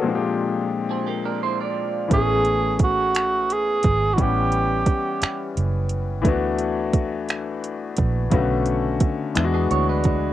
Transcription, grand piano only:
<<
  \new Staff \with { instrumentName = "Grand piano" } { \time 6/8 \key a \major \tempo 4. = 58 a'16 r2 r8. | r2. | r2. | r2. |
r2. | }
  \new Staff \with { instrumentName = "Grand piano" } { \time 6/8 \key a \major <bes, f aes c' d' fis' g'>2. | <e a b cis' gis'>2. | <e g b cis' fis''>2. | <e a b d' fis'>2. |
<cis d a b cis' fis'>4. <e gis b d' e' fis'>4. | }
>>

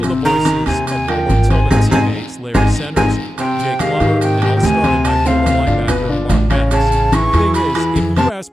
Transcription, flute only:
\new Staff \with { instrumentName = "Flute" } { \time 4/4 \key aes \major \tempo 4 = 144 r8 bes''4 aes''8 aes''8 g''4 aes''8 | aes''8 aes''8 r4 aes''8 r8 aes''8 r8 | g''4 f''4 \tuplet 3/2 { g''4~ g''16 g''16 } aes''4 | a''8 f''4. r2 |
a''4 cis'''4 b''4 r8 a''8 | }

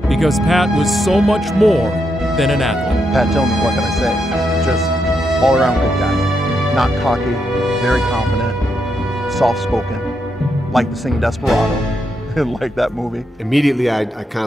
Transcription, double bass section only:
\new Staff \with { instrumentName = "Double bass section" } { \clef bass \time 4/4 \key e \mixolydian \tempo 4 = 84 e,4 e,4 e,4 e,4 | e,4 e,4 e,4 e,4 | g,4 g,4 g,4 g,4 | g,4 g,4 g,4 g,4 |
a,,8 r2. r8 | }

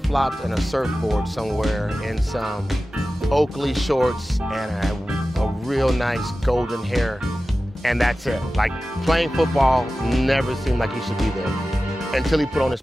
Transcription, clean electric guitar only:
\new Staff \with { instrumentName = "Clean electric guitar" } { \time 4/4 \key f \major \tempo 4 = 113 r16 <a e' g'>16 <a e' g'>16 r8. <a e' g'>8 <a e' g'>16 r8 <a e' g'>16 r8 <bes f' a'>8 | r16 <bes f' a'>16 <bes f' a'>16 r8. <bes f' a'>16 r16 <bes f' a'>16 r8 <bes f' a'>16 r16 <bes f' a'>16 <bes f' a'>16 r16 | r16 <a e' g'>16 <a e' g'>16 r8. <a e' g'>16 r16 <a e' g'>16 r8 <a e' g'>16 r8 <bes f' a'>8 | r16 <bes f' a'>16 <bes f' a'>16 r8. <bes f' a'>16 r4. r16 <bes f' a'>16 <bes f' a'>16 |
r16 <a e' g'>16 <a e' g'>16 r8. <a e' g'>16 r16 <a e' g'>16 r8 <a e' g'>16 r8 <bes f' a'>16 r16 | r16 <bes f' a'>16 <bes f' a'>16 r8. <bes f' a'>16 r8. <bes f' a'>16 r8. <bes f' a'>16 <bes f' a'>16 | }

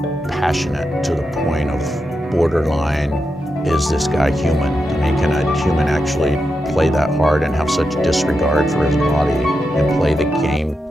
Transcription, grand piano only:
\new Staff \with { instrumentName = "Grand piano" } { \time 3/4 \key d \major \tempo 4 = 102 d''16 r16 fis''16 r8 b'16 cis''16 r16 e''16 d''16 r16 fis''16 | d''16 r16 fis''16 r8 b'16 cis''16 r16 e''16 d''16 r16 fis''16 | e''16 r16 a''16 fis''16 r16 cis''16 d''16 r16 fis''16 e''16 r16 a''16 | e''16 r16 a''16 fis''16 r16 cis''16 d''16 r16 fis''16 e''16 r16 a''16 |
d''16 r16 fis''16 e''16 r16 b'16 cis''16 r16 e''16 d''16 r16 fis''16 | d''16 r16 fis''16 e''16 r16 b'16 cis''16 r16 e''16 d''16 r16 fis''16 | }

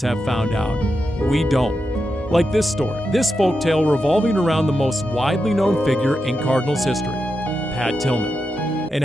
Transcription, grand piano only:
\new Staff \with { instrumentName = "Grand piano" } { \time 6/8 \key gis \minor \tempo 4. = 54 gis,4. <b dis' gis'>4. | gis,4. <cis' dis' g'>4. | gis,4. <b dis' gis'>4. | b,,4. <b dis' gis'>4. | }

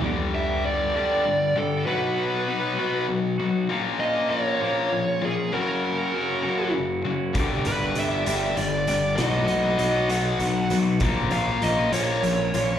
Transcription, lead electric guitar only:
\new Staff \with { instrumentName = "Lead electric guitar" } { \time 6/8 \key g \major \tempo 4. = 66 r8 e''8 d''4. a'8 | b'2 r4 | r8 dis''8 cis''4. gis'8 | ais'2 r4 |
r8 b'8 e''4 d''8 d''8 | dis''8 dis''8 dis''8 fis''4 r8 | r8 eis''8 dis''8 cis''4. | }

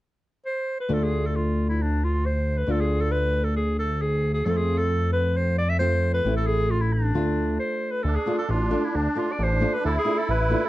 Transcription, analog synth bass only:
\new Staff \with { instrumentName = "Analog synth bass" } { \clef bass \time 2/4 \tempo 4 = 134 r2 | d,2~ | d,2 | d,2~ |
d,2 | f,2~ | f,2 | a,,2 |
d,4 r4 | d,8 r8 a,,4 | d,8 r8 a,,4 | d,8 r8 a,,4 | }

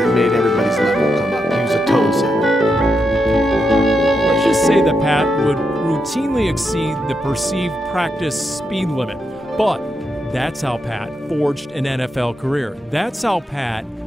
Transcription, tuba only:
\new Staff \with { instrumentName = "Tuba" } { \clef bass \time 5/4 \key d \dorian \tempo 4 = 160 b,,8. d,16 r16 b,,8. b,,16 r16 d,8. r8 e,,8 r16 e,16 r16 | a,,8. cis,16 r16 a,,8 r16 a,,16 r16 a,,8 r16 a,16 r16 a,8 r16 a,,16 r16 | a,8. e,16 r16 a,,8. a,,16 r16 e,8. a,,8 g,,8 r16 a,16 r16 | d,8. d,8 r16 c,8 r16 a,,8. d,8. d8 r16 a,,8 |
g,,8. r8. e,,8 r16 d,8. g,,8. g,8 r16 c,8 | d,1~ d,4~ | d,1~ d,4 | }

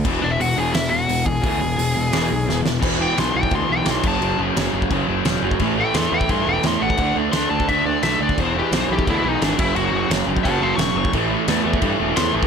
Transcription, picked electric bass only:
\new Staff \with { instrumentName = "Picked electric bass" } { \clef bass \time 4/4 \key e \mixolydian \tempo 4 = 173 e,,8 e,,8 e,,8 e,,8 e,,4 e,,8 e,,8 | d,8 e,,8 e,,8 e,,8 e,,8 b,,8 e,,8 e,,8 | e,,4 b,,8 b,,8 d,8 b,,8 b,,8 fis,,8 | fis,,8 fis,,8 fis,,8 fis,,8 fis,,8 fis,,8 e,,8 fis,,8 |
a,,4 e,8 e,8 g,8 e,,8 e,8 a,,8 | d,8 d,8 d,8 d,8 d,8 d,8 b,,8 d,8 | e,,4 b,,8 b,,8 d,8 b,,8 gis,,8 fis,,8 | fis,,8 fis,,8 fis,,8 fis,,8 fis,,8 fis,,8 e,,8 fis,,8 |
a,,4 e,8 e,8 g,8 e,,8 e,8 a,,8 | }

